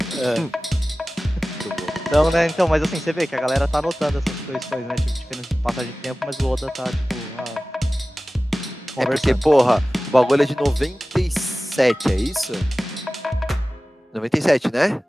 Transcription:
0.00 snare, closed hi-hat
0.06 closed hi-hat
0.11 tambourine
0.15 tambourine
0.18 tambourine
0.24 tambourine
0.36 closed hi-hat
0.54 low woodblock
0.64 tambourine
0.72 kick, closed hi-hat
0.82 tambourine
0.89 tambourine
1.00 low woodblock
1.07 closed hi-hat
1.17 snare, closed hi-hat
1.25 kick
1.43 snare, closed hi-hat
1.53 closed hi-hat
1.60 cross-stick, tambourine
1.71 low woodblock
1.78 cross-stick, closed hi-hat
1.88 cross-stick, low woodblock
1.96 cross-stick
2.06 cross-stick, low woodblock
2.14 kick, closed hi-hat, crash
2.24 tambourine
2.32 tambourine
2.49 closed hi-hat
2.60 closed hi-hat
2.67 kick
2.85 snare, closed hi-hat
2.95 closed hi-hat, tambourine
3.20 closed hi-hat
3.38 low woodblock
3.48 tambourine
3.56 kick, closed hi-hat
3.73 tambourine
3.84 low woodblock
3.91 closed hi-hat
4.01 snare, closed hi-hat
4.09 kick
4.27 snare, closed hi-hat
4.37 closed hi-hat
4.55 low woodblock
4.62 closed hi-hat
4.72 low woodblock
4.90 low woodblock
4.97 kick, closed hi-hat
5.08 tambourine
5.15 tambourine
5.33 closed hi-hat
5.44 closed hi-hat
5.51 kick
5.69 snare, closed hi-hat
5.79 closed hi-hat, tambourine
6.04 closed hi-hat
6.22 low woodblock
6.32 tambourine
6.40 kick, closed hi-hat
6.57 tambourine
6.68 low woodblock
6.75 closed hi-hat
6.86 snare, closed hi-hat
6.93 kick
7.11 snare, closed hi-hat
7.21 closed hi-hat
7.39 low woodblock
7.46 closed hi-hat
7.56 low woodblock
7.74 low woodblock
7.82 kick, closed hi-hat
7.92 tambourine
7.99 tambourine
8.17 closed hi-hat
8.28 closed hi-hat
8.35 kick
8.53 snare, closed hi-hat
8.63 closed hi-hat, tambourine
8.88 closed hi-hat
9.06 low woodblock
9.16 tambourine
9.24 kick, closed hi-hat
9.41 tambourine
9.52 low woodblock
9.59 closed hi-hat
9.69 snare, closed hi-hat
9.77 kick
9.95 snare, closed hi-hat
10.05 closed hi-hat
10.22 low woodblock
10.30 closed hi-hat
10.40 low woodblock
10.58 low woodblock
10.65 kick, closed hi-hat
10.76 tambourine
10.83 tambourine
11.01 closed hi-hat
11.11 closed hi-hat
11.19 kick
11.36 snare, closed hi-hat
11.47 closed hi-hat
11.72 closed hi-hat
11.90 low woodblock
12.00 tambourine
12.08 kick, closed hi-hat
12.18 tambourine
12.26 tambourine
12.36 low woodblock
12.43 closed hi-hat
12.54 snare, closed hi-hat
12.61 kick
12.71 closed hi-hat
12.79 snare, closed hi-hat
12.89 closed hi-hat
12.96 tambourine
13.07 low woodblock
13.14 closed hi-hat
13.25 low woodblock
13.26 low woodblock
13.28 low woodblock
13.30 kick, low woodblock
13.42 low woodblock
13.50 kick, snare, clap

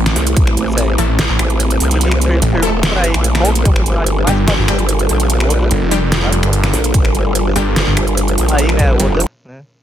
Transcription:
Already playing: A1 A3 C4 E4
0.06 finger snap, snare, closed hi-hat
0.16 C2, open hi-hat
0.27 closed hi-hat
0.37 A1, kick, closed hi-hat
0.47 finger snap
0.57 A1, closed hi-hat
0.78 closed hi-hat
0.98 A1 A3 E4 A4, open hi-hat
1.19 A1, snare, closed hi-hat
1.29 A1
1.39 A1, finger snap, closed hi-hat
1.50 closed hi-hat
1.60 closed hi-hat
1.70 closed hi-hat
1.80 C2, open hi-hat
1.91 closed hi-hat
2.01 closed hi-hat
2.11 finger snap
2.21 closed hi-hat
2.42 A1, closed hi-hat
2.53 E1
2.63 A3 E4 A4, open hi-hat
2.83 snare, closed hi-hat
2.94 G1
3.04 closed hi-hat
3.14 A#1, finger snap, closed hi-hat
3.24 closed hi-hat
3.35 finger snap, snare, closed hi-hat
3.45 open hi-hat
3.55 closed hi-hat
3.65 G1 G3 D4 F4 A4 A#4, kick, closed hi-hat
3.76 finger snap
3.86 G1, closed hi-hat
4.07 closed hi-hat
4.27 G1 G3 D4 G4, open hi-hat
4.48 G1, snare, closed hi-hat
4.58 G1
4.68 G1 G3 D4 G4, finger snap, closed hi-hat
4.79 closed hi-hat
4.89 closed hi-hat
4.99 closed hi-hat
5.09 A#1, open hi-hat
5.20 closed hi-hat
5.30 closed hi-hat
5.40 finger snap
5.50 closed hi-hat
5.71 G1, closed hi-hat
5.81 F1
5.91 G3 D4 G4, open hi-hat
6.12 snare, closed hi-hat
6.32 closed hi-hat
6.43 G1, finger snap, closed hi-hat
6.53 closed hi-hat
6.64 finger snap, snare, closed hi-hat
6.74 A#1, open hi-hat
6.84 closed hi-hat
6.94 G1, kick, closed hi-hat
7.05 finger snap
7.15 G1, closed hi-hat
7.35 closed hi-hat
7.56 G1 G3 D4 G4, open hi-hat
7.76 G1, snare, closed hi-hat
7.87 G1
7.97 G1, finger snap, closed hi-hat
8.07 closed hi-hat
8.17 closed hi-hat
8.28 closed hi-hat
8.38 A#1, open hi-hat
8.49 closed hi-hat
8.58 closed hi-hat
8.69 finger snap
8.79 kick, closed hi-hat
9.00 G1, closed hi-hat
9.10 F1
9.20 open hi-hat

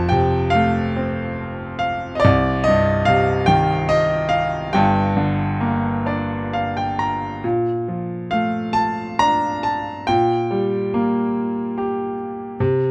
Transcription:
Already playing: F1 F2 A5
0.09 C3 G5
0.50 F5
0.55 A3
0.96 C4
1.79 F5
2.15 D#5
2.20 D5
2.25 C2
2.64 D#5
2.68 G2
3.05 C3 F5
3.46 D#3 G5
3.89 D#5
4.29 F5
4.73 G1 G2 G5
5.17 D3
5.61 A#3
6.06 D4 D5
6.53 F5
6.77 G5
6.99 A#5
7.44 A#2
7.88 F3
8.31 A3 F5
8.73 A5
9.19 D4 A#5
9.63 A5
10.07 A#2 G5
10.51 G3
10.94 A#3
11.78 G4
12.60 C3

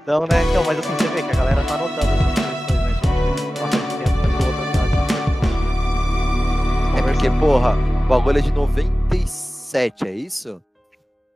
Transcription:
0.29 D1 D3 B3 E4 F#4 B4 B5, kick, closed hi-hat, crash
0.65 closed hi-hat
0.82 D3 B3 E4 F#4 D5 D6, closed hi-hat
0.99 snare, closed hi-hat
1.17 closed hi-hat
1.33 E1 E5 E6, kick, closed hi-hat
1.51 D3 B3 E4 F#4, kick
1.68 closed hi-hat
2.01 F#1 D3 B3 E4 F#4, closed hi-hat
2.21 kick
2.36 snare, closed hi-hat
2.68 E1, kick, closed hi-hat
3.02 D1 D3 A3 C#4 F#4 B4 B5, kick, closed hi-hat
3.37 closed hi-hat
3.54 C#3 D3 A3 F#4 D5 D6, closed hi-hat
3.72 snare, closed hi-hat
3.90 closed hi-hat
4.06 E1 D5 D6, kick, closed hi-hat
4.24 C#3 D3 A3 F#4, kick
4.40 kick, closed hi-hat
4.74 F#1, kick, closed hi-hat
4.91 C#3 D3 A3 F#4, kick
5.09 snare, closed hi-hat
5.27 kick
5.42 D1 D3 B3 E4 F#4 D6, kick, snare

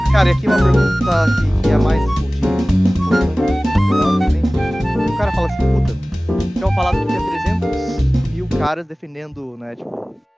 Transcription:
Already playing: A#5
0.05 C2, hi-hat pedal, ride
0.10 C6
0.14 snare
0.21 snare, ride
0.32 D#2, ride
0.46 F#3 C4 F4 G#4 F#6, snare
0.58 C2 D#6, hi-hat pedal, ride
0.73 G#3 C#4 F#4 A#4 F6, ride
0.86 A#1
1.01 D#6, snare, ride
1.11 G#1 F6, hi-hat pedal, ride
1.27 snare, ride
1.37 F#1, snare, ride
1.53 kick
1.64 G#1 G#3 C#4 F#4 A#4, hi-hat pedal, ride
1.79 snare
1.89 A#1, ride
1.94 A#5
2.07 C#6
2.16 C#2, hi-hat pedal, ride
2.32 ride
2.42 D#2 F#3 C4 F4 G#4, ride
2.59 snare, ride
2.69 F#2, hi-hat pedal, ride
2.85 snare, ride
2.95 F2, ride
3.00 C#6
3.10 F#3 C4 F4 G#4 F6, snare
3.21 D#2, hi-hat pedal, ride
3.37 C4 D4 F#4 A4 F5, ride
3.47 D2 F#5, ride
3.64 A5, snare, ride
3.75 G2 C6, hi-hat pedal
3.90 C4 D4 F#4 A4 D#6
4.01 F#2 D6, ride
4.20 F#5
4.27 D2, hi-hat pedal
4.43 snare
4.53 G1 G3 C4 F4 A4 G5, kick, crash
4.70 G5, muted upright bass stroke, snare
4.80 A#1 A5, hi-hat pedal, ride
4.95 A3 D4 G4 A#4 A5
5.06 A1 A#5, ride
5.23 A5, kick, crash
5.33 A#1, hi-hat pedal
5.49 F5, ride
5.59 C2 G3 C4 F4 A4, ride
5.85 D2, hi-hat pedal, ride
6.03 ride
6.12 E2, ride
6.28 F3 A#3 E4 G4
6.38 F2, hi-hat pedal, ride
6.55 muted upright bass stroke, snare, ride
6.65 G2 G5, ride
6.82 muted upright bass stroke, kick, ride
6.92 A2 D4 G4 A4 A#4 A5, hi-hat pedal
7.06 A5, snare, ride
7.17 E2 A#5, ride
7.35 A5
7.46 F2, hi-hat pedal, ride
7.61 D4 G4 A4 A#4 F5, ride
7.71 D2, ride
7.88 snare
7.98 C2, hi-hat pedal, ride
8.14 snare, ride
8.24 A1, ride
8.51 G1 G3 C4 F4 A4, hi-hat pedal, ride

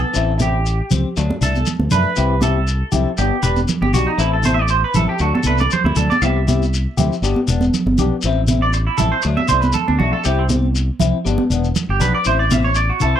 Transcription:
Already playing: A4
0.13 A1 E3 C4 E4, shekere
0.38 C4 E4 G4, high conga, shekere
0.66 shekere
0.91 C#2 C4, low conga, shekere
1.17 D2 F#3 D4, muted clean electric guitar stroke, shekere
1.30 high conga
1.41 C2 A3 D4 A4, shekere
1.55 high conga, shekere
1.66 low conga, shekere
1.79 D2, high conga
1.91 F#2 A3 D4 B4, low conga, shekere
2.16 C2 E3 C4 E4 G4, shekere
2.40 C4 E4 G4 A4, high conga, shekere
2.67 shekere
2.92 C2 C4 E4 G4, low conga, shekere
3.18 G1 B3 D4 G4, shekere
3.42 E1 D4 G4 B4, shekere
3.56 high conga, shekere
3.68 low conga, shekere
3.81 G1 G4, high conga
3.94 B1 D4 F#4 G4, low conga, shekere
4.07 D#4
4.18 A1 E3 C4 E4 A4, shekere
4.33 A4
4.43 C4 E4 A4 C5, high conga, shekere
4.54 E5
4.62 D5
4.68 C5, shekere
4.84 B4
4.94 A1 E4 A4, low conga, shekere
4.98 C4
5.09 G4
5.19 D2 F#3 D4 F#4 A4, muted clean electric guitar stroke, shekere
5.35 A4, high conga
5.43 C2 D4 A4 B4, shekere
5.47 A3
5.58 D5, high conga, shekere
5.71 C5, low conga, shekere
5.84 D2 E4, high conga
5.96 D2 D4 A4, low conga, shekere
6.10 D5, high conga, shekere
6.22 C2 E3 C4 E4 G4 E5, shekere
6.47 C4 E4 G4, high conga, shekere
6.63 shekere
6.74 shekere
6.97 D2 C4 E4 G4, low conga, shekere
7.12 shekere
7.22 G1 G3 B3 D4 G4, shekere
7.36 high conga
7.47 E1 B3 D4, muted clean electric guitar stroke, shekere
7.61 high conga, shekere
7.74 low conga, shekere
7.86 G1, high conga
7.98 B1 B3 D4 G4, low conga, shekere
8.22 A1 E3 C4, shekere
8.27 E4
8.47 E4, high conga, shekere
8.52 C4
8.62 D5
8.73 muted clean electric guitar stroke, shekere
8.87 E4
8.98 A1 E4 A4, low conga, shekere
9.02 C4
9.12 C5
9.22 D2 F#3 A3 D4, muted clean electric guitar stroke, shekere
9.37 E5, high conga
9.48 C2 D4 C5, shekere
9.52 A3
9.61 B4, high conga, shekere
9.73 A4, low conga, shekere
9.88 D2 D4, high conga
9.99 B1 A3 D4 F#4, low conga
10.13 A4
10.24 C2 G3 C4 E4 G4, shekere
10.39 C4
10.49 C4, high conga, shekere
10.75 shekere
11.00 C2 C4 E4, low conga, shekere
11.25 G1 G3 B3 D4, shekere
11.38 high conga
11.50 E1 B3 D4, shekere
11.64 shekere
11.76 low conga, shekere
11.89 G1 G4
12.00 B1 B3 D4 B4, low conga, shekere
12.15 D5
12.25 A1 E3 C4 E4 C5, shekere
12.39 D5
12.51 E4 E5, high conga, shekere
12.55 C4
12.64 C#5
12.75 D5, shekere
12.90 F#4
13.00 C2 E4 A4, shekere
13.06 C4
13.16 C5

